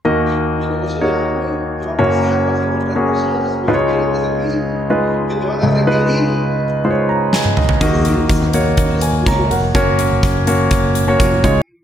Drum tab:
HH |----------------|----------------|----------------|----------------|
SD |----------------|----------------|----------------|------------o---|
T1 |----------------|----------------|----------------|-------------o--|
T2 |----------------|----------------|----------------|--------------o-|
FT |----------------|----------------|----------------|---------------o|
BD |----------------|----------------|----------------|----------------|

HH |x-x-x-x-x-x-x-x-|x-x-x-x-x-x-x-x-|
SD |----------------|----------------|
T1 |----------------|----------------|
T2 |----------------|----------------|
FT |----------------|----------------|
BD |o---o---o---o---|o---o---o---o-o-|